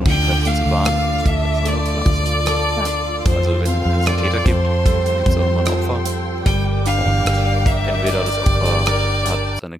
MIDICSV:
0, 0, Header, 1, 7, 480
1, 0, Start_track
1, 0, Tempo, 800000
1, 35, Time_signature, 4, 2, 24, 8
1, 5756, End_track
2, 0, Start_track
2, 0, Title_t, "Violin"
2, 0, Program_c, 0, 40
2, 45, Note_on_c, 0, 79, 99
2, 281, Note_on_c, 0, 77, 85
2, 290, Note_off_c, 0, 79, 0
2, 763, Note_on_c, 0, 76, 80
2, 772, Note_off_c, 0, 77, 0
2, 1004, Note_on_c, 0, 74, 91
2, 1013, Note_off_c, 0, 76, 0
2, 1957, Note_off_c, 0, 74, 0
2, 1960, Note_on_c, 0, 72, 72
2, 2181, Note_off_c, 0, 72, 0
2, 2197, Note_on_c, 0, 77, 68
2, 2436, Note_on_c, 0, 74, 77
2, 2445, Note_off_c, 0, 77, 0
2, 2676, Note_on_c, 0, 72, 74
2, 2685, Note_off_c, 0, 74, 0
2, 3636, Note_off_c, 0, 72, 0
2, 3876, Note_on_c, 0, 79, 90
2, 3984, Note_off_c, 0, 79, 0
2, 4119, Note_on_c, 0, 77, 90
2, 4602, Note_on_c, 0, 76, 83
2, 4611, Note_off_c, 0, 77, 0
2, 4846, Note_on_c, 0, 74, 93
2, 4855, Note_off_c, 0, 76, 0
2, 5756, Note_off_c, 0, 74, 0
2, 5756, End_track
3, 0, Start_track
3, 0, Title_t, "String section"
3, 0, Program_c, 1, 48
3, 33, Note_on_c, 1, 65, 58
3, 33, Note_on_c, 1, 69, 66
3, 36, Note_on_c, 1, 74, 56
3, 36, Note_on_c, 1, 86, 61
3, 1936, Note_off_c, 1, 74, 0
3, 1936, Note_off_c, 1, 86, 0
3, 1957, Note_on_c, 1, 79, 60
3, 1958, Note_on_c, 1, 84, 75
3, 3850, Note_off_c, 1, 65, 0
3, 3850, Note_off_c, 1, 69, 0
3, 3858, Note_off_c, 1, 84, 0
3, 3879, Note_on_c, 1, 74, 65
3, 3880, Note_on_c, 1, 70, 72
3, 3880, Note_on_c, 1, 86, 72
3, 5756, Note_off_c, 1, 70, 0
3, 5756, Note_off_c, 1, 74, 0
3, 5756, Note_off_c, 1, 79, 0
3, 5756, Note_off_c, 1, 86, 0
3, 5756, End_track
4, 0, Start_track
4, 0, Title_t, "Steel-string acoustic guitar"
4, 0, Program_c, 2, 25
4, 0, Note_on_c, 2, 60, 46
4, 0, Note_on_c, 2, 65, 48
4, 0, Note_on_c, 2, 69, 50
4, 37, Note_on_c, 2, 50, 78
4, 83, Note_off_c, 2, 60, 0
4, 275, Note_on_c, 2, 62, 51
4, 511, Note_off_c, 2, 65, 0
4, 514, Note_on_c, 2, 65, 55
4, 752, Note_off_c, 2, 69, 0
4, 754, Note_on_c, 2, 69, 52
4, 994, Note_on_c, 2, 57, 49
4, 1232, Note_off_c, 2, 65, 0
4, 1234, Note_on_c, 2, 65, 41
4, 1474, Note_off_c, 2, 69, 0
4, 1476, Note_on_c, 2, 69, 57
4, 1706, Note_off_c, 2, 62, 0
4, 1713, Note_on_c, 2, 62, 54
4, 1954, Note_off_c, 2, 50, 0
4, 1957, Note_on_c, 2, 53, 76
4, 2002, Note_off_c, 2, 62, 0
4, 2195, Note_on_c, 2, 60, 51
4, 2432, Note_off_c, 2, 65, 0
4, 2434, Note_on_c, 2, 65, 59
4, 2673, Note_off_c, 2, 69, 0
4, 2675, Note_on_c, 2, 69, 59
4, 2912, Note_off_c, 2, 57, 0
4, 2915, Note_on_c, 2, 55, 60
4, 3147, Note_off_c, 2, 65, 0
4, 3154, Note_on_c, 2, 65, 43
4, 3389, Note_off_c, 2, 69, 0
4, 3396, Note_on_c, 2, 69, 51
4, 3627, Note_off_c, 2, 60, 0
4, 3634, Note_on_c, 2, 60, 59
4, 3875, Note_off_c, 2, 55, 0
4, 3876, Note_off_c, 2, 53, 0
4, 3877, Note_on_c, 2, 55, 83
4, 3923, Note_off_c, 2, 60, 0
4, 3923, Note_off_c, 2, 65, 0
4, 3924, Note_off_c, 2, 69, 0
4, 4117, Note_on_c, 2, 62, 60
4, 4358, Note_on_c, 2, 67, 62
4, 4597, Note_on_c, 2, 70, 61
4, 4831, Note_off_c, 2, 62, 0
4, 4838, Note_on_c, 2, 62, 56
4, 5076, Note_off_c, 2, 67, 0
4, 5078, Note_on_c, 2, 67, 51
4, 5312, Note_off_c, 2, 70, 0
4, 5319, Note_on_c, 2, 70, 66
4, 5549, Note_off_c, 2, 62, 0
4, 5556, Note_on_c, 2, 62, 64
4, 5756, Note_off_c, 2, 55, 0
4, 5756, Note_off_c, 2, 62, 0
4, 5756, Note_off_c, 2, 67, 0
4, 5756, Note_off_c, 2, 70, 0
4, 5756, End_track
5, 0, Start_track
5, 0, Title_t, "Grand piano"
5, 0, Program_c, 3, 0
5, 0, Control_c, 3, 64, 127
5, 37, Note_on_c, 3, 50, 55
5, 44, Control_c, 3, 64, 0
5, 150, Control_c, 3, 64, 127
5, 276, Note_on_c, 3, 57, 47
5, 516, Note_on_c, 3, 65, 38
5, 753, Note_on_c, 3, 69, 45
5, 985, Note_off_c, 3, 57, 0
5, 994, Note_on_c, 3, 57, 45
5, 1220, Note_off_c, 3, 65, 0
5, 1229, Note_on_c, 3, 65, 55
5, 1462, Note_off_c, 3, 69, 0
5, 1471, Note_on_c, 3, 69, 51
5, 1931, Note_off_c, 3, 57, 0
5, 1931, Note_off_c, 3, 65, 0
5, 1932, Note_off_c, 3, 50, 0
5, 1939, Note_off_c, 3, 69, 0
5, 1950, Note_on_c, 3, 53, 53
5, 1964, Control_c, 3, 64, 0
5, 2067, Control_c, 3, 64, 127
5, 2194, Note_on_c, 3, 60, 52
5, 2433, Note_on_c, 3, 69, 45
5, 2662, Note_off_c, 3, 60, 0
5, 2671, Note_on_c, 3, 60, 52
5, 2902, Note_off_c, 3, 69, 0
5, 2912, Note_on_c, 3, 69, 55
5, 3145, Note_off_c, 3, 60, 0
5, 3154, Note_on_c, 3, 60, 54
5, 3389, Note_off_c, 3, 53, 0
5, 3398, Note_on_c, 3, 53, 52
5, 3849, Note_off_c, 3, 69, 0
5, 3853, Note_off_c, 3, 60, 0
5, 3862, Note_off_c, 3, 53, 0
5, 3874, Note_on_c, 3, 55, 66
5, 3884, Control_c, 3, 64, 0
5, 3996, Control_c, 3, 64, 127
5, 4117, Note_on_c, 3, 62, 50
5, 4359, Note_on_c, 3, 67, 52
5, 4596, Note_on_c, 3, 70, 52
5, 4832, Note_off_c, 3, 62, 0
5, 4841, Note_on_c, 3, 62, 54
5, 5069, Note_off_c, 3, 67, 0
5, 5078, Note_on_c, 3, 67, 52
5, 5310, Note_off_c, 3, 70, 0
5, 5319, Note_on_c, 3, 70, 61
5, 5756, Note_off_c, 3, 55, 0
5, 5756, Note_off_c, 3, 62, 0
5, 5756, Note_off_c, 3, 67, 0
5, 5756, Note_off_c, 3, 70, 0
5, 5756, End_track
6, 0, Start_track
6, 0, Title_t, "Fingered electric bass"
6, 0, Program_c, 4, 33
6, 33, Note_on_c, 4, 38, 88
6, 370, Note_off_c, 4, 38, 0
6, 395, Note_on_c, 4, 38, 68
6, 731, Note_off_c, 4, 38, 0
6, 754, Note_on_c, 4, 38, 92
6, 1211, Note_off_c, 4, 38, 0
6, 1236, Note_on_c, 4, 38, 70
6, 1932, Note_off_c, 4, 38, 0
6, 1954, Note_on_c, 4, 41, 88
6, 2291, Note_off_c, 4, 41, 0
6, 2312, Note_on_c, 4, 41, 73
6, 2650, Note_off_c, 4, 41, 0
6, 2675, Note_on_c, 4, 41, 89
6, 3131, Note_off_c, 4, 41, 0
6, 3155, Note_on_c, 4, 41, 85
6, 3851, Note_off_c, 4, 41, 0
6, 3876, Note_on_c, 4, 31, 89
6, 4212, Note_off_c, 4, 31, 0
6, 4235, Note_on_c, 4, 31, 78
6, 4347, Note_off_c, 4, 31, 0
6, 4351, Note_on_c, 4, 31, 83
6, 5049, Note_off_c, 4, 31, 0
6, 5079, Note_on_c, 4, 31, 82
6, 5756, Note_off_c, 4, 31, 0
6, 5756, End_track
7, 0, Start_track
7, 0, Title_t, "Drums"
7, 32, Note_on_c, 9, 49, 78
7, 34, Note_on_c, 9, 36, 97
7, 92, Note_off_c, 9, 49, 0
7, 94, Note_off_c, 9, 36, 0
7, 271, Note_on_c, 9, 42, 52
7, 331, Note_off_c, 9, 42, 0
7, 511, Note_on_c, 9, 42, 57
7, 517, Note_on_c, 9, 37, 92
7, 571, Note_off_c, 9, 42, 0
7, 577, Note_off_c, 9, 37, 0
7, 754, Note_on_c, 9, 36, 80
7, 755, Note_on_c, 9, 42, 66
7, 814, Note_off_c, 9, 36, 0
7, 815, Note_off_c, 9, 42, 0
7, 993, Note_on_c, 9, 42, 68
7, 1053, Note_off_c, 9, 42, 0
7, 1114, Note_on_c, 9, 42, 44
7, 1174, Note_off_c, 9, 42, 0
7, 1235, Note_on_c, 9, 42, 51
7, 1236, Note_on_c, 9, 36, 78
7, 1295, Note_off_c, 9, 42, 0
7, 1296, Note_off_c, 9, 36, 0
7, 1355, Note_on_c, 9, 42, 46
7, 1415, Note_off_c, 9, 42, 0
7, 1476, Note_on_c, 9, 42, 63
7, 1482, Note_on_c, 9, 37, 83
7, 1536, Note_off_c, 9, 42, 0
7, 1542, Note_off_c, 9, 37, 0
7, 1712, Note_on_c, 9, 42, 66
7, 1722, Note_on_c, 9, 37, 27
7, 1772, Note_off_c, 9, 42, 0
7, 1782, Note_off_c, 9, 37, 0
7, 1954, Note_on_c, 9, 42, 81
7, 1955, Note_on_c, 9, 36, 98
7, 2014, Note_off_c, 9, 42, 0
7, 2015, Note_off_c, 9, 36, 0
7, 2193, Note_on_c, 9, 42, 57
7, 2253, Note_off_c, 9, 42, 0
7, 2437, Note_on_c, 9, 42, 58
7, 2443, Note_on_c, 9, 37, 90
7, 2497, Note_off_c, 9, 42, 0
7, 2503, Note_off_c, 9, 37, 0
7, 2675, Note_on_c, 9, 36, 85
7, 2678, Note_on_c, 9, 42, 69
7, 2735, Note_off_c, 9, 36, 0
7, 2738, Note_off_c, 9, 42, 0
7, 2914, Note_on_c, 9, 36, 77
7, 2916, Note_on_c, 9, 42, 76
7, 2974, Note_off_c, 9, 36, 0
7, 2976, Note_off_c, 9, 42, 0
7, 3036, Note_on_c, 9, 42, 39
7, 3096, Note_off_c, 9, 42, 0
7, 3156, Note_on_c, 9, 42, 55
7, 3157, Note_on_c, 9, 36, 82
7, 3216, Note_off_c, 9, 42, 0
7, 3217, Note_off_c, 9, 36, 0
7, 3394, Note_on_c, 9, 42, 68
7, 3400, Note_on_c, 9, 37, 93
7, 3454, Note_off_c, 9, 42, 0
7, 3460, Note_off_c, 9, 37, 0
7, 3633, Note_on_c, 9, 42, 66
7, 3693, Note_off_c, 9, 42, 0
7, 3876, Note_on_c, 9, 36, 95
7, 3876, Note_on_c, 9, 42, 79
7, 3936, Note_off_c, 9, 36, 0
7, 3936, Note_off_c, 9, 42, 0
7, 4114, Note_on_c, 9, 42, 58
7, 4174, Note_off_c, 9, 42, 0
7, 4357, Note_on_c, 9, 42, 60
7, 4363, Note_on_c, 9, 37, 93
7, 4417, Note_off_c, 9, 42, 0
7, 4423, Note_off_c, 9, 37, 0
7, 4596, Note_on_c, 9, 36, 95
7, 4600, Note_on_c, 9, 42, 66
7, 4656, Note_off_c, 9, 36, 0
7, 4660, Note_off_c, 9, 42, 0
7, 4839, Note_on_c, 9, 42, 76
7, 4899, Note_off_c, 9, 42, 0
7, 4957, Note_on_c, 9, 42, 45
7, 5017, Note_off_c, 9, 42, 0
7, 5076, Note_on_c, 9, 42, 59
7, 5078, Note_on_c, 9, 36, 85
7, 5136, Note_off_c, 9, 42, 0
7, 5138, Note_off_c, 9, 36, 0
7, 5194, Note_on_c, 9, 42, 47
7, 5254, Note_off_c, 9, 42, 0
7, 5315, Note_on_c, 9, 42, 68
7, 5322, Note_on_c, 9, 37, 98
7, 5375, Note_off_c, 9, 42, 0
7, 5382, Note_off_c, 9, 37, 0
7, 5554, Note_on_c, 9, 42, 79
7, 5564, Note_on_c, 9, 37, 30
7, 5614, Note_off_c, 9, 42, 0
7, 5624, Note_off_c, 9, 37, 0
7, 5756, End_track
0, 0, End_of_file